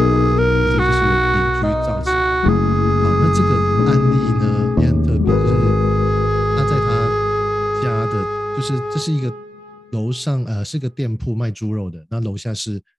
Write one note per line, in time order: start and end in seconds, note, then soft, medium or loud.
0.00 2.02 B1 medium
0.00 2.39 B2 medium
0.00 0.50 A#3 medium
0.00 2.40 B3 soft
0.00 0.50 D#4 medium
0.00 2.40 D#4 medium
0.00 0.40 G#4 medium
0.00 2.41 A#4 medium
0.39 0.80 A#4 medium
0.79 1.60 F#4 medium
1.63 2.00 D#4 medium
2.02 2.47 C#2 medium
2.06 2.50 F#4 medium
2.43 3.80 F#1 medium
2.43 3.79 F#3 medium
2.43 3.77 A3 medium
2.43 3.79 E4 medium
2.43 3.80 G#4 medium
2.49 4.78 G#4 medium
3.78 4.72 B1 medium
3.78 5.25 B2 medium
3.78 5.25 A3 medium
3.78 5.26 C#4 medium
3.78 5.26 D#4 medium
3.78 5.26 G#4 medium
4.77 5.23 D#2 medium
5.21 8.95 G#3 medium
5.21 8.99 F#4 medium
5.27 9.01 G#1 medium
5.27 9.03 G#4 medium
5.27 9.02 A#4 medium
5.32 9.06 B4 medium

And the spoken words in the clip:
哎，那这个就是邻居造成的。好，那这个案例呢也很特别，就是他在他家的，就是这是一个楼上呃是个店铺卖猪肉的，那楼下是